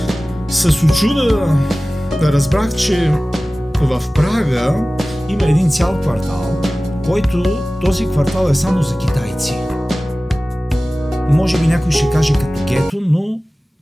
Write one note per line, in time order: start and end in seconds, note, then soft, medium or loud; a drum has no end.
0.00 1.26 A#1 medium
0.00 0.46 D#3 medium
0.00 0.08 F#3 medium
0.00 0.47 C#4 medium
0.00 0.46 D#4 medium
0.00 0.86 A#4 loud
0.08 0.88 F#3 medium
0.08 snare loud
0.08 hi-hat pedal medium
0.08 open hi-hat medium
0.08 shaker medium
0.28 shaker soft
0.48 1.28 C#4 medium
0.48 hi-hat pedal medium
0.48 open hi-hat medium
0.48 shaker soft
0.69 kick medium
0.69 shaker soft
0.89 2.08 C#3 medium
0.89 1.68 F#3 medium
0.89 2.08 C#4 loud
0.89 2.12 C#5 loud
0.89 kick loud
0.89 hi-hat pedal medium
0.89 open hi-hat medium
0.89 shaker medium
1.10 shaker soft
1.29 2.07 F#1 loud
1.29 2.09 C#4 medium
1.29 kick medium
1.29 hi-hat pedal medium
1.29 open hi-hat medium
1.29 shaker soft
1.50 shaker soft
1.70 2.49 F#3 medium
1.70 snare loud
1.70 hi-hat pedal medium
1.70 open hi-hat medium
1.70 shaker medium
1.91 shaker soft
2.11 2.49 A#1 medium
2.11 2.50 C#4 medium
2.11 5.36 D#5 loud
2.11 hi-hat pedal medium
2.11 open hi-hat medium
2.31 shaker soft
2.51 3.09 B1 medium
2.51 4.12 F#3 medium
2.51 3.32 B3 medium
2.51 4.12 F#4 medium
2.51 kick loud
2.51 hi-hat pedal medium
2.51 open hi-hat medium
2.51 shaker medium
2.73 snare soft
2.73 shaker soft
2.92 3.73 F#4 medium
2.92 hi-hat pedal medium
2.92 open hi-hat medium
2.92 shaker soft
3.13 3.70 B1 medium
3.13 shaker soft
3.33 4.14 B3 medium
3.33 snare loud
3.33 hi-hat pedal medium
3.33 open hi-hat medium
3.33 shaker medium
3.53 shaker soft
3.74 4.13 B1 medium
3.74 4.55 F#4 medium
3.74 kick medium
3.74 hi-hat pedal medium
3.74 open hi-hat medium
3.74 shaker soft
3.95 shaker soft
4.15 5.77 B1 loud
4.15 4.96 B3 medium
4.15 kick medium
4.15 hi-hat pedal medium
4.15 open hi-hat medium
4.15 shaker medium
4.35 shaker soft
4.56 5.38 D#3 medium
4.56 5.38 D#4 medium
4.56 5.38 F#4 medium
4.56 hi-hat pedal medium
4.56 open hi-hat medium
4.56 shaker soft
4.77 shaker soft
4.98 5.78 B3 soft
4.98 snare loud
4.98 hi-hat pedal medium
4.98 open hi-hat medium
4.98 shaker medium
5.19 shaker soft
5.39 5.79 F#4 medium
5.39 5.52 G#4 medium
5.39 kick medium
5.39 hi-hat pedal medium
5.39 open hi-hat medium
5.61 open hi-hat medium
5.61 shaker soft
5.80 6.39 F#1 medium
5.80 7.41 C#3 medium
5.80 6.62 F#3 medium
5.80 7.41 C#4 loud
5.80 7.44 A#4 medium
5.80 kick loud
5.80 hi-hat pedal medium
5.80 open hi-hat medium
5.80 shaker medium
6.02 hi-hat pedal medium
6.02 shaker medium
6.22 7.03 C#4 medium
6.22 hi-hat pedal medium
6.22 open hi-hat medium
6.22 shaker soft
6.43 7.81 A#1 medium
6.43 open hi-hat soft
6.43 shaker soft
6.63 7.43 F#3 medium
6.63 snare loud
6.63 hi-hat pedal medium
6.63 open hi-hat medium
6.63 shaker medium
6.84 hi-hat pedal medium
6.84 shaker soft
7.04 7.84 C#4 medium
7.04 hi-hat pedal medium
7.04 open hi-hat medium
7.04 shaker soft
7.24 kick medium
7.24 shaker soft
7.45 8.25 F#3 medium
7.45 8.63 C#5 loud
7.45 kick medium
7.45 hi-hat pedal medium
7.45 open hi-hat medium
7.45 shaker medium
7.65 shaker soft
7.85 8.63 F#1 medium
7.85 8.65 F#3 medium
7.85 8.65 C#4 medium
7.85 8.65 F#4 medium
7.85 kick medium
7.85 hi-hat pedal medium
7.85 open hi-hat medium
7.85 shaker soft
8.05 shaker soft
8.26 9.06 F#3 medium
8.26 snare loud
8.26 hi-hat pedal medium
8.26 open hi-hat medium
8.26 shaker medium
8.46 shaker soft
8.67 9.05 A#1 loud
8.67 9.07 C#4 medium
8.67 12.04 B4 medium
8.67 hi-hat pedal medium
8.67 open hi-hat medium
8.87 shaker soft
9.08 9.65 B1 loud
9.08 10.28 D#3 medium
9.08 9.88 B3 medium
9.08 10.28 D#4 medium
9.08 kick loud
9.08 hi-hat pedal medium
9.08 open hi-hat medium
9.08 shaker medium
9.28 shaker soft
9.49 10.29 F#4 medium
9.49 hi-hat pedal medium
9.49 open hi-hat medium
9.49 shaker soft
9.69 10.27 B1 loud
9.69 shaker medium
9.89 10.70 B3 medium
9.89 snare loud
9.89 hi-hat pedal medium
9.89 open hi-hat loud
9.89 shaker medium
10.09 shaker soft
10.30 10.69 B1 medium
10.30 11.11 F#4 medium
10.30 kick loud
10.30 hi-hat pedal medium
10.30 open hi-hat medium
10.30 shaker soft
10.50 shaker soft
10.71 12.35 B1 loud
10.71 11.91 D#3 medium
10.71 11.51 B3 medium
10.71 11.91 D#4 medium
10.71 kick medium
10.71 hi-hat pedal medium
10.71 open hi-hat medium
10.71 shaker medium
10.91 shaker medium
11.12 11.92 F#4 medium
11.12 hi-hat pedal medium
11.12 open hi-hat medium
11.12 shaker soft
11.32 shaker soft
11.52 12.32 B3 medium
11.52 snare loud
11.52 hi-hat pedal medium
11.52 open hi-hat medium
11.52 shaker medium
11.74 shaker soft
11.94 12.33 F#4 medium
11.94 12.78 G#4 medium
11.94 hi-hat pedal medium
11.94 open hi-hat medium
12.14 open hi-hat medium
12.14 shaker soft
12.34 12.90 F#1 loud
12.34 12.90 C#3 medium
12.34 12.90 F#3 medium
12.34 12.90 C#4 medium
12.34 kick medium
12.34 hi-hat pedal medium
12.34 open hi-hat medium
12.34 shaker medium
12.55 snare soft
12.55 hi-hat pedal medium
12.55 shaker medium
12.75 12.90 C#4 medium
12.75 12.90 A#4 medium
12.75 hi-hat pedal medium
12.75 open hi-hat medium
12.75 shaker soft